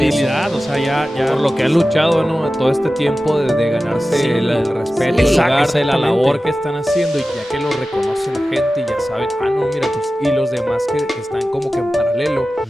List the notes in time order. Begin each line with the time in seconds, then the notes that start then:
Already playing: D3 F3 A3 D4 E4
0.11 A2 A3 G4 C5 D5, closed hi-hat, downlifter
0.32 G3
0.42 C5, closed hi-hat
0.53 A3 B4
0.74 C4 A4, closed hi-hat
0.85 closed hi-hat
0.96 E4
1.16 C4 G4
1.27 closed hi-hat
1.38 A3
1.48 closed hi-hat
1.59 G3 E4, closed hi-hat
1.80 A2 D5, closed hi-hat
2.01 G3
2.12 C5, closed hi-hat
2.22 A3 B4
2.43 C4 A4
2.54 closed hi-hat
2.64 E4 G4
2.86 C4 B4
2.96 closed hi-hat
3.07 A3 A4
3.17 closed hi-hat
3.28 G3, closed hi-hat
3.49 D3 F3 E4 D5, closed hi-hat
3.70 F3
3.81 C5, closed hi-hat
3.91 A3 B4
4.12 D4 A4, closed hi-hat
4.23 closed hi-hat
4.34 E4
4.54 D4 G4
4.65 closed hi-hat
4.76 A3
4.86 closed hi-hat
4.97 F3 F4, closed hi-hat
5.18 D5, kick, snare
5.50 C5
5.60 B4
5.82 A4
6.03 G4
6.24 B4
6.45 A4
6.87 D5, closed hi-hat, downlifter
7.19 C5, closed hi-hat
7.29 B4
7.50 A4, closed hi-hat
7.61 closed hi-hat
7.71 snare
7.93 G4
8.03 closed hi-hat
8.24 closed hi-hat
8.35 E4, closed hi-hat
8.56 D5, closed hi-hat
8.88 C5, closed hi-hat
8.98 B4
9.19 A4
9.30 closed hi-hat
9.40 G4
9.62 B4
9.72 closed hi-hat
9.83 A4, snare
9.93 closed hi-hat
10.04 closed hi-hat
10.25 D5, closed hi-hat
10.57 C5, closed hi-hat
10.67 B4
10.88 A4, closed hi-hat
10.99 closed hi-hat
11.09 snare
11.31 G4
11.41 closed hi-hat
11.62 closed hi-hat
11.73 F4, closed hi-hat
11.94 D5, closed hi-hat
12.26 C5, closed hi-hat
12.36 B4
12.57 A4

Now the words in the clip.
credibilidad, o sea, ya, ya. Por lo que han luchado, ¿no? Todo este tiempo de, de ganarse Sí. el, el respeto, Sí. el lugar de la labor que están haciendo y ya que lo reconoce la gente y ya saben, ah, no, mira, pues, y los demás que, que están como que en paralelo,